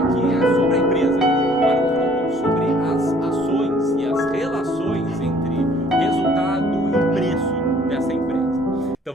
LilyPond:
\new Staff \with { instrumentName = "Grand piano" } { \time 6/8 \key a \major \tempo 4. = 56 << { r8 b'4 fis''8 e''4 | a'4. r8 <e'' cis''' e''' gis'''>4 | r4. fis''8 e''4 | b'2~ b'8 r8 | } \\ { b,,16 cis'16 a'16 e'16 a'16 cis'16 a'16 b'16 a'16 b'16 a'16 e'16 | a,,16 cis'16 gis'16 e'16 gis'16 cis'16 gis'16 a'16 gis'16 a'16 gis'16 e'16 | a,,8 e,8 cis'8 e'8 cis'8 gis8 | a,,8 e,8 c'8 e'8 c'8 g8 | } >> }